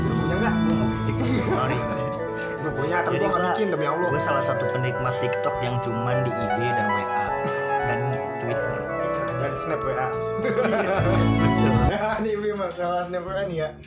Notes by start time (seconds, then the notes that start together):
Already playing: E3
0.08 A1 A2 A3 F#4 D6
0.21 D4
0.32 E4
0.44 A4
0.53 E4
0.65 D4
0.76 A3
0.86 D4
0.95 A3 C#6
1.07 C#4
1.17 E4
1.28 A4
1.38 D3 B4 B5 D6
1.48 A4
1.79 D5
1.89 C#5
2.19 E3 B4 A5 F#6
2.28 A4
2.58 F#3 A4 A5 F#6
2.78 B5
2.97 A5 A6
3.77 E3 C#5 B5 G6
3.85 B4
4.16 E5
4.25 D5
4.54 F#3 C#5 F#6
4.63 B4
4.93 G3 B4 B5 E6
5.14 A5
5.32 B5 G6
5.51 D6
5.71 B5 E6
6.10 B2 D5 G#5 E6
6.31 E5
6.50 F#5
6.60 G#5
6.89 B5
7.09 G#5
7.28 C#3 A5
7.69 G#5
7.79 F#5
8.10 E5
8.49 D3 C#5 D6 F#6
8.60 B4
8.88 E3 E5 C#6 E6
9.00 D5
9.29 C#5 D6
9.42 B4
9.51 G#4
9.73 A3 A4 C#6
10.98 A1 A2 E3 C#4 E4 A4 E5 C#6
11.19 E3 E4 A4 F#5 C#6
11.38 E3 F#3 E4 A4 B5 C#6
11.57 E3 E4 A4 A5 C#6
11.77 C#2 C#3 E3 C#4 E4 A4 E5 F#5 C#6